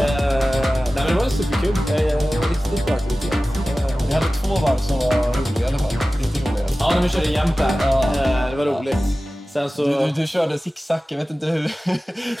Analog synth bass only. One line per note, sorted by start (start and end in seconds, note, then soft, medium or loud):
0.08 0.16 A#1 medium
0.41 0.50 G1 medium
0.53 0.61 G1 medium
0.86 0.94 G1 loud
0.97 1.05 G1 medium
1.31 1.39 G1 loud
1.42 1.50 G1 medium
1.75 1.84 G1 medium
1.87 1.95 G2 medium
2.20 2.29 G1 medium
2.32 2.40 G1 medium
2.65 2.73 A1 medium
2.76 2.84 A1 medium
3.10 3.18 F1 medium
3.21 3.29 G1 medium
3.55 3.63 A#1 loud
3.66 3.74 A#1 medium
3.99 4.08 G1 loud
4.11 4.19 G1 medium
4.44 4.52 G1 medium
4.56 4.64 G1 medium
4.89 4.97 G1 loud
5.01 5.08 G1 medium
5.34 5.42 G1 loud
5.45 5.53 G2 medium
5.79 5.87 G1 loud
5.90 5.98 G1 medium
6.23 6.32 A1 medium
6.35 6.43 A1 medium
6.68 6.76 F1 loud
6.80 6.87 G1 medium
7.13 7.21 A#1 loud
7.24 7.32 A#1 medium
7.58 7.66 G1 loud
7.69 7.77 G1 medium
8.02 8.11 G1 loud
8.14 8.22 G1 medium
8.92 9.13 G1 loud